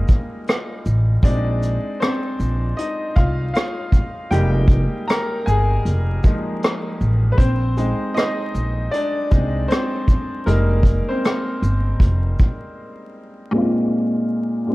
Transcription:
Already playing: G3 G#3 A#3 D#4 F4 D#5 F5
0.08 kick, closed hi-hat, shaker
0.47 cross-stick, closed hi-hat
0.86 A1, shaker
1.23 A#1 G#3 C4 D4 D#4 D5, kick, closed hi-hat
1.63 closed hi-hat, shaker
2.00 C4 C5, cross-stick, closed hi-hat
2.40 A#1, shaker
2.77 D#4 D#5, closed hi-hat
3.16 C2 F4 F5, kick, shaker
3.54 F4 F5, cross-stick, closed hi-hat
3.92 kick, shaker
4.31 F1 G3 G#3 A#3 D#4 G4 G5, closed hi-hat
4.68 kick, shaker
5.08 A#4 A#5, cross-stick, closed hi-hat
5.46 G1 G#4 G#5, shaker
5.85 F1, closed hi-hat
6.24 F3 G#3 A#3 D#4, kick, closed hi-hat, shaker
6.62 cross-stick, closed hi-hat
7.01 A1, shaker
7.32 B4
7.38 A#1 C4 C5, kick, closed hi-hat
7.77 G#3 C4 D#4, closed hi-hat, shaker
8.14 D#4 D#5, cross-stick, closed hi-hat
8.54 A#1, shaker
8.91 D4 D5, closed hi-hat
9.31 C2 G#3 C4 D#4, kick, shaker
9.68 C4 C5, cross-stick, closed hi-hat
10.08 kick, shaker
10.46 F1 G3 G#3 A#3 D#4 A#4, closed hi-hat
10.83 kick, closed hi-hat, shaker
11.09 C4 C5
11.24 cross-stick, closed hi-hat
11.62 G1, shaker
12.00 F1, kick, closed hi-hat
12.39 kick, shaker
13.51 A#2 G#3 C4
13.56 D#4 F4
14.67 A#2 G#3 C4

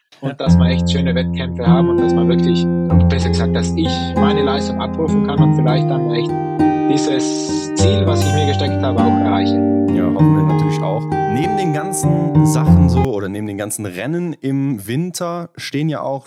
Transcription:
0.46 F2
1.66 F3
1.98 C4
2.90 F2
3.22 G#4
3.85 C4
4.16 G#3 C4 G#4
5.08 G#3
5.37 D#3
5.68 F4
6.29 G4
6.59 D#4 G4
7.49 D#4
7.79 G2
8.07 F4
8.21 G4
8.67 D4
8.98 A#3 D4 G4
9.88 A#3
10.19 D#3
10.49 G#4
11.12 G4
11.43 G4
12.03 D3
12.35 D#3
12.66 F2
12.97 G#4

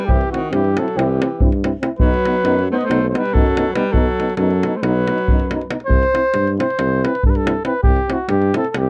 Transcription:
Already playing: G3
0.06 C2 C4 E4 G4, davul low
0.11 E3
0.21 davul high
0.32 D#3 C4 E4 F#4, davul high
0.51 G2 E3 C4 G4, davul high
0.55 E4
0.64 davul high
0.77 F#3 C4 E4 A4, davul high
0.88 davul high
0.96 C2 C4 E4 G4, davul high
1.00 E3
1.20 C4 E4, davul high
1.40 G2 C4 E4, davul low
1.52 davul high
1.63 C4 E4, davul high
1.81 C4 E4, davul high
1.99 B1 F#3 B3 D#4 B4, davul low
2.14 davul high
2.25 B3 D#4, davul high
2.43 F#2 B3 D#4, davul high
2.59 davul high
2.70 A3 B3 D#4 C5
2.76 D#5
2.81 A3 C5, davul high
2.89 B1 B3 D#4, davul high
3.09 A3 C5
3.14 G3 B3 D#4, davul high
3.18 B4
3.26 davul high
3.32 F#2 F#3 B3 A4, davul low
3.37 D#4
3.46 davul high
3.57 B3 D#4, davul high
3.73 G3 B3 D#4 B4, davul high
3.92 B1 F#3 B3 D#4 A4, davul low
4.19 B3 D#4, davul high
4.30 davul high
4.36 F#2 F#3 A4, davul high
4.40 B3 D#4
4.51 davul high
4.63 B3 D#4, davul high
4.76 A3 C5
4.82 B1 F#3 B3 D#4 B4, davul high
5.07 B3 D#4, davul high
5.18 davul high
5.28 F#2 B3 D#4, davul low
5.40 davul high
5.50 B3 D#4, davul high
5.61 davul high
5.69 B3 D#4, davul high
5.80 davul high
5.87 C2 C5, davul low
6.03 davul high
6.14 C4 E4, davul high
6.34 G2, davul high
6.47 davul high
6.58 C4 E4 C5, davul high
6.70 davul high
6.79 C2, davul high
7.04 C4 E4 B4, davul high
7.15 davul high
7.23 G2 A4, davul low
7.30 B4
7.35 A4, davul high
7.46 C4 E4, davul high
7.65 C4 E4 B4, davul high
7.83 C2 G4, davul low
7.96 davul high
8.09 C4 E4, davul high
8.13 F#4
8.29 G2 G4, davul high
8.42 davul high
8.54 C4 E4 A4, davul high
8.65 davul high
8.70 A4
8.74 C2 G4, davul high

